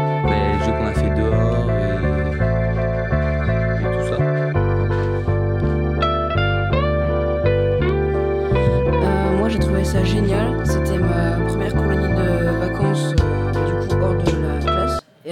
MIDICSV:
0, 0, Header, 1, 6, 480
1, 0, Start_track
1, 0, Tempo, 719424
1, 159, Time_signature, 12, 3, 24, 8
1, 10003, End_track
2, 0, Start_track
2, 0, Title_t, "Clean electric guitar"
2, 0, Program_c, 0, 27
2, 0, Note_on_c, 0, 69, 73
2, 177, Note_off_c, 0, 69, 0
2, 185, Note_on_c, 0, 69, 70
2, 865, Note_off_c, 0, 69, 0
2, 4019, Note_on_c, 0, 76, 85
2, 4189, Note_off_c, 0, 76, 0
2, 4205, Note_on_c, 0, 76, 70
2, 4246, Note_off_c, 0, 76, 0
2, 4253, Note_on_c, 0, 77, 92
2, 4470, Note_off_c, 0, 77, 0
2, 4490, Note_on_c, 0, 74, 90
2, 4976, Note_on_c, 0, 71, 75
2, 4979, Note_off_c, 0, 74, 0
2, 5192, Note_off_c, 0, 71, 0
2, 5214, Note_on_c, 0, 67, 80
2, 5701, Note_off_c, 0, 67, 0
2, 5706, Note_on_c, 0, 71, 78
2, 5940, Note_off_c, 0, 71, 0
2, 5957, Note_on_c, 0, 69, 70
2, 6632, Note_off_c, 0, 69, 0
2, 9791, Note_on_c, 0, 76, 82
2, 10003, Note_off_c, 0, 76, 0
2, 10003, End_track
3, 0, Start_track
3, 0, Title_t, "Tine electric piano"
3, 0, Program_c, 1, 4
3, 0, Note_on_c, 1, 66, 52
3, 0, Note_on_c, 1, 72, 44
3, 0, Note_on_c, 1, 76, 53
3, 106, Note_off_c, 1, 66, 0
3, 106, Note_off_c, 1, 72, 0
3, 109, Note_off_c, 1, 76, 0
3, 157, Note_on_c, 1, 66, 60
3, 164, Note_on_c, 1, 72, 54
3, 170, Note_on_c, 1, 78, 61
3, 338, Note_off_c, 1, 66, 0
3, 342, Note_off_c, 1, 72, 0
3, 344, Note_off_c, 1, 78, 0
3, 400, Note_on_c, 1, 66, 52
3, 402, Note_on_c, 1, 72, 49
3, 412, Note_on_c, 1, 76, 60
3, 580, Note_off_c, 1, 66, 0
3, 581, Note_off_c, 1, 72, 0
3, 586, Note_off_c, 1, 76, 0
3, 637, Note_on_c, 1, 66, 50
3, 648, Note_on_c, 1, 72, 46
3, 648, Note_on_c, 1, 76, 54
3, 818, Note_off_c, 1, 66, 0
3, 824, Note_off_c, 1, 72, 0
3, 824, Note_off_c, 1, 76, 0
3, 870, Note_on_c, 1, 66, 57
3, 878, Note_on_c, 1, 72, 51
3, 881, Note_on_c, 1, 76, 63
3, 1055, Note_off_c, 1, 66, 0
3, 1059, Note_off_c, 1, 72, 0
3, 1060, Note_off_c, 1, 76, 0
3, 1113, Note_on_c, 1, 66, 57
3, 1117, Note_on_c, 1, 72, 55
3, 1125, Note_on_c, 1, 76, 66
3, 1296, Note_off_c, 1, 66, 0
3, 1298, Note_off_c, 1, 72, 0
3, 1302, Note_off_c, 1, 76, 0
3, 1352, Note_on_c, 1, 66, 59
3, 1357, Note_on_c, 1, 72, 55
3, 1365, Note_on_c, 1, 74, 67
3, 1536, Note_off_c, 1, 66, 0
3, 1538, Note_off_c, 1, 72, 0
3, 1542, Note_off_c, 1, 74, 0
3, 1602, Note_on_c, 1, 66, 58
3, 1606, Note_on_c, 1, 72, 56
3, 1614, Note_on_c, 1, 76, 67
3, 1780, Note_off_c, 1, 66, 0
3, 1783, Note_off_c, 1, 72, 0
3, 1787, Note_off_c, 1, 76, 0
3, 1842, Note_on_c, 1, 66, 58
3, 1850, Note_on_c, 1, 72, 55
3, 1857, Note_on_c, 1, 76, 60
3, 2020, Note_off_c, 1, 66, 0
3, 2024, Note_off_c, 1, 72, 0
3, 2028, Note_off_c, 1, 76, 0
3, 2072, Note_on_c, 1, 66, 61
3, 2080, Note_on_c, 1, 72, 57
3, 2085, Note_on_c, 1, 76, 66
3, 2255, Note_off_c, 1, 66, 0
3, 2260, Note_off_c, 1, 72, 0
3, 2262, Note_off_c, 1, 76, 0
3, 2317, Note_on_c, 1, 66, 58
3, 2325, Note_on_c, 1, 72, 54
3, 2327, Note_on_c, 1, 76, 65
3, 2498, Note_off_c, 1, 66, 0
3, 2502, Note_off_c, 1, 72, 0
3, 2503, Note_off_c, 1, 76, 0
3, 2561, Note_on_c, 1, 66, 62
3, 2569, Note_on_c, 1, 72, 58
3, 2571, Note_on_c, 1, 74, 70
3, 2740, Note_off_c, 1, 66, 0
3, 2744, Note_off_c, 1, 72, 0
3, 2745, Note_off_c, 1, 74, 0
3, 2796, Note_on_c, 1, 66, 59
3, 2798, Note_on_c, 1, 72, 58
3, 2806, Note_on_c, 1, 76, 67
3, 2978, Note_off_c, 1, 66, 0
3, 2978, Note_off_c, 1, 72, 0
3, 2983, Note_off_c, 1, 76, 0
3, 3031, Note_on_c, 1, 65, 69
3, 3040, Note_on_c, 1, 69, 66
3, 3041, Note_on_c, 1, 71, 74
3, 3215, Note_off_c, 1, 65, 0
3, 3220, Note_off_c, 1, 69, 0
3, 3220, Note_off_c, 1, 71, 0
3, 3263, Note_on_c, 1, 65, 62
3, 3269, Note_on_c, 1, 69, 59
3, 3276, Note_on_c, 1, 71, 73
3, 3451, Note_off_c, 1, 65, 0
3, 3454, Note_off_c, 1, 69, 0
3, 3457, Note_off_c, 1, 71, 0
3, 3520, Note_on_c, 1, 65, 62
3, 3521, Note_on_c, 1, 69, 60
3, 3529, Note_on_c, 1, 74, 70
3, 3700, Note_off_c, 1, 65, 0
3, 3700, Note_off_c, 1, 69, 0
3, 3704, Note_off_c, 1, 74, 0
3, 3748, Note_on_c, 1, 65, 58
3, 3758, Note_on_c, 1, 69, 52
3, 3760, Note_on_c, 1, 74, 63
3, 3933, Note_off_c, 1, 65, 0
3, 3939, Note_off_c, 1, 69, 0
3, 3940, Note_off_c, 1, 74, 0
3, 3985, Note_on_c, 1, 65, 49
3, 3985, Note_on_c, 1, 69, 48
3, 3993, Note_on_c, 1, 74, 58
3, 4172, Note_off_c, 1, 65, 0
3, 4172, Note_off_c, 1, 69, 0
3, 4176, Note_off_c, 1, 74, 0
3, 4232, Note_on_c, 1, 65, 53
3, 4234, Note_on_c, 1, 69, 45
3, 4244, Note_on_c, 1, 74, 58
3, 4416, Note_off_c, 1, 65, 0
3, 4417, Note_off_c, 1, 69, 0
3, 4422, Note_off_c, 1, 74, 0
3, 4472, Note_on_c, 1, 65, 53
3, 4476, Note_on_c, 1, 69, 46
3, 4486, Note_on_c, 1, 74, 60
3, 4656, Note_off_c, 1, 65, 0
3, 4658, Note_off_c, 1, 69, 0
3, 4663, Note_off_c, 1, 74, 0
3, 4728, Note_on_c, 1, 65, 51
3, 4728, Note_on_c, 1, 69, 45
3, 4737, Note_on_c, 1, 71, 55
3, 4904, Note_off_c, 1, 65, 0
3, 4904, Note_off_c, 1, 69, 0
3, 4908, Note_off_c, 1, 71, 0
3, 4960, Note_on_c, 1, 65, 50
3, 4966, Note_on_c, 1, 69, 45
3, 4971, Note_on_c, 1, 74, 58
3, 5140, Note_off_c, 1, 65, 0
3, 5143, Note_off_c, 1, 69, 0
3, 5145, Note_off_c, 1, 74, 0
3, 5204, Note_on_c, 1, 65, 47
3, 5209, Note_on_c, 1, 69, 45
3, 5220, Note_on_c, 1, 71, 54
3, 5382, Note_off_c, 1, 65, 0
3, 5384, Note_off_c, 1, 69, 0
3, 5390, Note_off_c, 1, 71, 0
3, 5428, Note_on_c, 1, 65, 51
3, 5434, Note_on_c, 1, 69, 47
3, 5436, Note_on_c, 1, 74, 56
3, 5614, Note_off_c, 1, 65, 0
3, 5617, Note_off_c, 1, 69, 0
3, 5618, Note_off_c, 1, 74, 0
3, 5672, Note_on_c, 1, 65, 52
3, 5676, Note_on_c, 1, 69, 46
3, 5678, Note_on_c, 1, 74, 58
3, 5856, Note_off_c, 1, 65, 0
3, 5858, Note_off_c, 1, 69, 0
3, 5859, Note_off_c, 1, 74, 0
3, 5911, Note_on_c, 1, 64, 59
3, 5917, Note_on_c, 1, 66, 53
3, 5924, Note_on_c, 1, 72, 64
3, 6096, Note_off_c, 1, 64, 0
3, 6099, Note_off_c, 1, 66, 0
3, 6102, Note_off_c, 1, 72, 0
3, 6157, Note_on_c, 1, 64, 54
3, 6158, Note_on_c, 1, 66, 49
3, 6170, Note_on_c, 1, 72, 60
3, 6338, Note_off_c, 1, 64, 0
3, 6339, Note_off_c, 1, 66, 0
3, 6345, Note_off_c, 1, 72, 0
3, 6392, Note_on_c, 1, 64, 49
3, 6399, Note_on_c, 1, 66, 47
3, 6405, Note_on_c, 1, 72, 55
3, 6576, Note_off_c, 1, 64, 0
3, 6579, Note_off_c, 1, 66, 0
3, 6582, Note_off_c, 1, 72, 0
3, 6651, Note_on_c, 1, 64, 54
3, 6654, Note_on_c, 1, 66, 52
3, 6654, Note_on_c, 1, 69, 58
3, 6826, Note_off_c, 1, 64, 0
3, 6827, Note_off_c, 1, 66, 0
3, 6827, Note_off_c, 1, 69, 0
3, 6889, Note_on_c, 1, 64, 60
3, 6891, Note_on_c, 1, 66, 53
3, 6897, Note_on_c, 1, 69, 66
3, 7064, Note_off_c, 1, 64, 0
3, 7065, Note_off_c, 1, 66, 0
3, 7069, Note_off_c, 1, 69, 0
3, 7132, Note_on_c, 1, 64, 58
3, 7133, Note_on_c, 1, 72, 70
3, 7134, Note_on_c, 1, 66, 52
3, 7306, Note_off_c, 1, 64, 0
3, 7306, Note_off_c, 1, 72, 0
3, 7307, Note_off_c, 1, 66, 0
3, 7354, Note_on_c, 1, 64, 59
3, 7361, Note_on_c, 1, 66, 56
3, 7366, Note_on_c, 1, 74, 66
3, 7537, Note_off_c, 1, 64, 0
3, 7540, Note_off_c, 1, 66, 0
3, 7543, Note_off_c, 1, 74, 0
3, 7594, Note_on_c, 1, 64, 55
3, 7605, Note_on_c, 1, 66, 50
3, 7606, Note_on_c, 1, 69, 65
3, 7777, Note_off_c, 1, 64, 0
3, 7782, Note_off_c, 1, 66, 0
3, 7783, Note_off_c, 1, 69, 0
3, 7846, Note_on_c, 1, 64, 60
3, 7850, Note_on_c, 1, 66, 53
3, 7858, Note_on_c, 1, 69, 66
3, 8023, Note_off_c, 1, 64, 0
3, 8025, Note_off_c, 1, 66, 0
3, 8029, Note_off_c, 1, 69, 0
3, 8071, Note_on_c, 1, 64, 55
3, 8076, Note_on_c, 1, 66, 49
3, 8079, Note_on_c, 1, 74, 58
3, 8255, Note_off_c, 1, 64, 0
3, 8258, Note_off_c, 1, 66, 0
3, 8259, Note_off_c, 1, 74, 0
3, 8320, Note_on_c, 1, 64, 58
3, 8324, Note_on_c, 1, 66, 57
3, 8327, Note_on_c, 1, 72, 65
3, 8500, Note_off_c, 1, 64, 0
3, 8501, Note_off_c, 1, 66, 0
3, 8503, Note_off_c, 1, 72, 0
3, 8560, Note_on_c, 1, 64, 56
3, 8562, Note_on_c, 1, 66, 53
3, 8566, Note_on_c, 1, 72, 64
3, 8740, Note_off_c, 1, 64, 0
3, 8740, Note_off_c, 1, 66, 0
3, 8742, Note_off_c, 1, 72, 0
3, 8798, Note_on_c, 1, 65, 66
3, 8801, Note_on_c, 1, 69, 65
3, 8810, Note_on_c, 1, 71, 76
3, 8978, Note_off_c, 1, 65, 0
3, 8980, Note_off_c, 1, 69, 0
3, 8984, Note_off_c, 1, 71, 0
3, 9039, Note_on_c, 1, 65, 65
3, 9045, Note_on_c, 1, 71, 73
3, 9046, Note_on_c, 1, 69, 62
3, 9219, Note_off_c, 1, 65, 0
3, 9222, Note_off_c, 1, 69, 0
3, 9222, Note_off_c, 1, 71, 0
3, 9274, Note_on_c, 1, 65, 63
3, 9280, Note_on_c, 1, 69, 57
3, 9284, Note_on_c, 1, 71, 66
3, 9456, Note_off_c, 1, 65, 0
3, 9459, Note_off_c, 1, 69, 0
3, 9461, Note_off_c, 1, 71, 0
3, 9521, Note_on_c, 1, 65, 54
3, 9525, Note_on_c, 1, 69, 52
3, 9531, Note_on_c, 1, 71, 62
3, 9700, Note_off_c, 1, 65, 0
3, 9701, Note_off_c, 1, 69, 0
3, 9704, Note_off_c, 1, 71, 0
3, 9765, Note_on_c, 1, 65, 51
3, 9768, Note_on_c, 1, 69, 45
3, 9774, Note_on_c, 1, 71, 52
3, 9941, Note_off_c, 1, 65, 0
3, 9943, Note_off_c, 1, 69, 0
3, 9946, Note_off_c, 1, 71, 0
3, 10003, End_track
4, 0, Start_track
4, 0, Title_t, "Tonewheel organ"
4, 0, Program_c, 2, 16
4, 0, Note_on_c, 2, 60, 57
4, 0, Note_on_c, 2, 66, 58
4, 0, Note_on_c, 2, 69, 58
4, 0, Note_on_c, 2, 74, 55
4, 138, Note_off_c, 2, 60, 0
4, 138, Note_off_c, 2, 66, 0
4, 138, Note_off_c, 2, 69, 0
4, 139, Note_off_c, 2, 74, 0
4, 166, Note_on_c, 2, 72, 60
4, 167, Note_on_c, 2, 74, 57
4, 170, Note_on_c, 2, 69, 59
4, 175, Note_on_c, 2, 66, 60
4, 3015, Note_off_c, 2, 72, 0
4, 3016, Note_off_c, 2, 74, 0
4, 3018, Note_off_c, 2, 69, 0
4, 3020, Note_off_c, 2, 66, 0
4, 3028, Note_on_c, 2, 74, 59
4, 3029, Note_on_c, 2, 67, 59
4, 3034, Note_on_c, 2, 65, 58
4, 3036, Note_on_c, 2, 59, 61
4, 5888, Note_off_c, 2, 67, 0
4, 5888, Note_off_c, 2, 74, 0
4, 5890, Note_off_c, 2, 65, 0
4, 5892, Note_off_c, 2, 59, 0
4, 5903, Note_on_c, 2, 66, 58
4, 5906, Note_on_c, 2, 60, 59
4, 5906, Note_on_c, 2, 74, 60
4, 5908, Note_on_c, 2, 69, 61
4, 8764, Note_off_c, 2, 66, 0
4, 8765, Note_off_c, 2, 60, 0
4, 8766, Note_off_c, 2, 69, 0
4, 8766, Note_off_c, 2, 74, 0
4, 8801, Note_on_c, 2, 65, 60
4, 8804, Note_on_c, 2, 59, 57
4, 8805, Note_on_c, 2, 74, 54
4, 8806, Note_on_c, 2, 67, 55
4, 10003, Note_off_c, 2, 59, 0
4, 10003, Note_off_c, 2, 65, 0
4, 10003, Note_off_c, 2, 67, 0
4, 10003, Note_off_c, 2, 74, 0
4, 10003, End_track
5, 0, Start_track
5, 0, Title_t, "Fingered electric bass"
5, 0, Program_c, 3, 33
5, 0, Note_on_c, 3, 50, 81
5, 144, Note_off_c, 3, 50, 0
5, 159, Note_on_c, 3, 38, 77
5, 612, Note_off_c, 3, 38, 0
5, 642, Note_on_c, 3, 38, 81
5, 862, Note_off_c, 3, 38, 0
5, 882, Note_on_c, 3, 33, 101
5, 1334, Note_off_c, 3, 33, 0
5, 1353, Note_on_c, 3, 38, 75
5, 1577, Note_off_c, 3, 38, 0
5, 1601, Note_on_c, 3, 33, 97
5, 2053, Note_off_c, 3, 33, 0
5, 2082, Note_on_c, 3, 38, 78
5, 2301, Note_off_c, 3, 38, 0
5, 2313, Note_on_c, 3, 33, 78
5, 2769, Note_off_c, 3, 33, 0
5, 2796, Note_on_c, 3, 50, 86
5, 3018, Note_off_c, 3, 50, 0
5, 3037, Note_on_c, 3, 31, 86
5, 3491, Note_off_c, 3, 31, 0
5, 3519, Note_on_c, 3, 31, 79
5, 3740, Note_off_c, 3, 31, 0
5, 3754, Note_on_c, 3, 38, 100
5, 4210, Note_off_c, 3, 38, 0
5, 4236, Note_on_c, 3, 31, 74
5, 4459, Note_off_c, 3, 31, 0
5, 4482, Note_on_c, 3, 38, 97
5, 4934, Note_off_c, 3, 38, 0
5, 4962, Note_on_c, 3, 31, 75
5, 5182, Note_off_c, 3, 31, 0
5, 5198, Note_on_c, 3, 38, 73
5, 5652, Note_off_c, 3, 38, 0
5, 5680, Note_on_c, 3, 36, 83
5, 5900, Note_off_c, 3, 36, 0
5, 5919, Note_on_c, 3, 38, 80
5, 6373, Note_off_c, 3, 38, 0
5, 6394, Note_on_c, 3, 38, 77
5, 6618, Note_off_c, 3, 38, 0
5, 6635, Note_on_c, 3, 33, 95
5, 7091, Note_off_c, 3, 33, 0
5, 7106, Note_on_c, 3, 38, 70
5, 7333, Note_off_c, 3, 38, 0
5, 7350, Note_on_c, 3, 33, 94
5, 7808, Note_off_c, 3, 33, 0
5, 7833, Note_on_c, 3, 38, 78
5, 8057, Note_off_c, 3, 38, 0
5, 8073, Note_on_c, 3, 33, 73
5, 8529, Note_off_c, 3, 33, 0
5, 8551, Note_on_c, 3, 50, 80
5, 8775, Note_off_c, 3, 50, 0
5, 8795, Note_on_c, 3, 31, 82
5, 9250, Note_off_c, 3, 31, 0
5, 9282, Note_on_c, 3, 31, 76
5, 9501, Note_off_c, 3, 31, 0
5, 9518, Note_on_c, 3, 38, 94
5, 9971, Note_off_c, 3, 38, 0
5, 10003, End_track
6, 0, Start_track
6, 0, Title_t, "Drums"
6, 8790, Note_on_c, 9, 42, 71
6, 8793, Note_on_c, 9, 36, 99
6, 8857, Note_off_c, 9, 42, 0
6, 8860, Note_off_c, 9, 36, 0
6, 9028, Note_on_c, 9, 42, 50
6, 9095, Note_off_c, 9, 42, 0
6, 9269, Note_on_c, 9, 42, 51
6, 9336, Note_off_c, 9, 42, 0
6, 9510, Note_on_c, 9, 42, 68
6, 9522, Note_on_c, 9, 38, 95
6, 9577, Note_off_c, 9, 42, 0
6, 9589, Note_off_c, 9, 38, 0
6, 9747, Note_on_c, 9, 42, 55
6, 9814, Note_off_c, 9, 42, 0
6, 10003, End_track
0, 0, End_of_file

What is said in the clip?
ben, les jeux qu'on a fait dehors et et tout ça. hein? Euh, moi, j'ai trouvé ça génial. C'était ma première colonie de vacances, euh, bah, du coup, hors de la classe, et